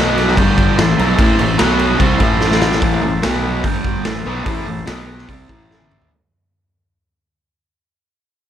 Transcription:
0.00 0.35 B1 loud
0.00 0.37 B2 medium
0.00 0.37 F#3 loud
0.00 0.36 B3 loud
0.00 0.37 F#4 medium
0.00 0.37 B4 medium
0.00 0.37 F#5 medium
0.18 snare soft
0.18 ride medium
0.28 snare soft
0.36 0.75 G1 medium
0.36 0.77 G2 loud
0.36 0.77 D3 loud
0.36 0.77 G3 loud
0.36 0.78 G4 medium
0.36 0.79 D5 medium
0.36 0.79 G5 loud
0.36 kick medium
0.36 ride loud
0.58 kick medium
0.58 ride medium
0.75 0.97 A1 medium
0.75 0.94 A2 medium
0.75 0.94 E3 medium
0.75 1.57 A4 medium
0.75 1.57 C5 medium
0.75 1.58 E5 medium
0.75 snare loud
0.75 ride loud
0.98 1.18 B1 loud
0.98 1.18 B2 loud
0.98 1.18 F#3 loud
0.98 1.18 B3 loud
0.98 ride medium
1.18 1.38 A1 loud
1.18 1.38 A2 loud
1.18 1.38 E3 loud
1.18 1.39 A3 loud
1.18 kick loud
1.18 ride loud
1.39 1.59 A1 medium
1.39 1.55 A2 medium
1.39 1.55 E3 medium
1.39 ride medium
1.57 1.98 B1 loud
1.57 1.98 B2 loud
1.57 1.99 F#3 loud
1.57 1.99 B3 loud
1.57 2.00 F#4 medium
1.57 2.00 B4 medium
1.57 2.00 F#5 medium
1.57 snare loud
1.57 ride loud
1.79 ride medium
1.99 2.19 C2 loud
1.99 2.19 C3 loud
1.99 2.20 G3 loud
1.99 2.20 C4 loud
1.99 2.80 A4 medium
1.99 2.80 C5 medium
1.99 2.81 E5 loud
1.99 kick loud
1.99 ride loud
2.19 2.78 A1 medium
2.19 2.80 A2 medium
2.19 2.80 E3 medium
2.19 2.81 A3 loud
2.19 kick medium
2.19 ride medium
2.41 snare medium
2.52 snare medium
2.62 snare loud
2.72 snare medium
2.81 3.01 A1 medium
2.81 3.01 A2 loud
2.81 3.01 E3 loud
2.81 3.02 A3 medium
2.81 3.23 A4 medium
2.81 3.23 C5 medium
2.81 3.23 E5 medium
2.81 kick loud
2.81 open hi-hat medium
3.03 3.22 A1 medium
3.03 3.19 A2 medium
3.03 3.19 E3 medium
3.22 3.62 B1 medium
3.22 3.63 B2 medium
3.22 3.63 F#3 loud
3.22 3.64 B3 loud
3.22 3.65 F#4 medium
3.22 3.64 B4 medium
3.22 3.65 F#5 medium
3.22 snare loud
3.22 open hi-hat medium
3.64 4.02 G1 medium
3.64 4.05 G2 medium
3.64 4.05 D3 medium
3.64 4.05 G3 loud
3.64 4.05 G4 medium
3.64 4.06 D5 medium
3.64 4.06 G5 medium
3.64 kick medium
3.64 open hi-hat medium
3.85 kick medium
4.04 4.25 A1 medium
4.04 4.22 A2 medium
4.04 4.22 E3 medium
4.04 4.86 A4 medium
4.04 4.85 C5 medium
4.04 4.86 E5 medium
4.04 snare loud
4.04 open hi-hat medium
4.25 4.45 B1 medium
4.25 4.44 B2 medium
4.25 4.45 F#3 medium
4.25 4.45 B3 loud
4.45 4.65 A1 medium
4.45 4.65 A2 medium
4.45 4.65 E3 loud
4.45 4.66 A3 loud
4.45 kick loud
4.45 open hi-hat medium
4.66 4.87 A1 medium
4.66 4.83 A2 medium
4.66 4.83 E3 medium
4.86 5.26 B1 loud
4.86 5.27 B2 medium
4.86 5.28 F#3 medium
4.86 5.28 B3 loud
4.86 5.28 F#4 medium
4.86 5.29 B4 medium
4.86 5.28 F#5 medium
4.86 snare loud
4.86 open hi-hat medium
5.19 snare soft
5.29 5.48 C2 medium
5.29 5.48 C3 medium
5.29 5.49 G3 loud
5.29 5.49 C4 loud
5.29 6.10 A4 medium
5.29 6.11 C5 medium
5.29 6.11 E5 medium
5.29 kick medium
5.29 open hi-hat medium
5.48 6.07 A1 medium
5.48 6.10 A2 loud
5.48 6.10 E3 medium
5.48 6.11 A3 loud
5.48 kick medium
5.71 snare medium
5.81 high tom medium
5.91 mid tom medium
6.02 floor tom medium

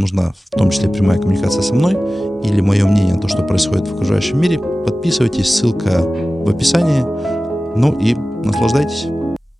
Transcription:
0.53 3.30 C#2 soft
0.53 1.48 C#5 soft
0.80 1.17 G#2 soft
1.04 1.41 G#3 soft
1.27 1.64 C#4 soft
1.48 1.88 E4 soft
1.48 1.96 B4 medium
1.74 2.11 G#4 soft
1.95 2.34 E4 soft
1.95 2.88 C#5 medium
2.20 2.57 G#4 soft
2.43 2.79 E4 soft
2.66 3.02 C#4 soft
2.85 3.25 G#3 soft
2.85 3.32 E5 soft
3.11 3.34 G#2 soft
3.31 5.93 D#2 soft
3.31 4.66 D#5 medium
3.57 3.93 D#3 soft
3.78 4.14 G#3 soft
4.01 4.37 C4 soft
4.22 4.59 F#4 soft
4.45 4.80 G#4 soft
4.63 5.02 F#4 soft
4.63 5.94 C5 soft
4.89 5.24 G#4 soft
5.11 5.45 F#4 soft
5.33 5.67 C4 soft
5.53 5.88 G#3 soft
5.76 5.97 D#3 soft
5.94 8.52 E2 soft
5.94 6.82 C#5 medium
6.18 6.53 E3 soft
6.40 6.75 G#3 soft
6.61 6.97 C#4 soft
6.81 7.19 E4 soft
6.81 7.26 D#5 medium
7.06 7.41 G#4 soft
7.25 7.62 E4 soft
7.25 8.55 E5 medium
7.50 7.84 G#4 soft
7.71 8.05 E4 soft
7.93 8.27 C#4 soft
8.13 8.48 G#3 soft
8.35 8.69 E3 soft
8.53 9.36 E2 soft
8.53 9.36 G#5 medium
8.79 9.14 G#3 soft
9.01 9.36 E3 soft
9.21 9.36 C#4 soft

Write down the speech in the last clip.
нужна в том числе прямая коммуникация со мной или мое мнение о том, что происходит в окружающем мире, подписывайтесь, ссылка в описании. Ну и наслаждайтесь.